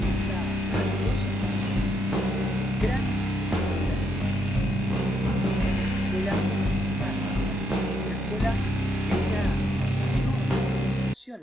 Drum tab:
CC |----------------|----------------|x---------------|----------------|
HH |o---o---o---o---|o---o---o-------|----o---o---o---|o---o---o---o---|
SD |----o----o--o---|----o-------o--o|----o----o--o---|----o----o--o---|
T2 |----------------|--------------o-|----------------|----------------|
BD |o-----o---o-----|o-----o---o-----|o-----o---o-----|o-----o---o-----|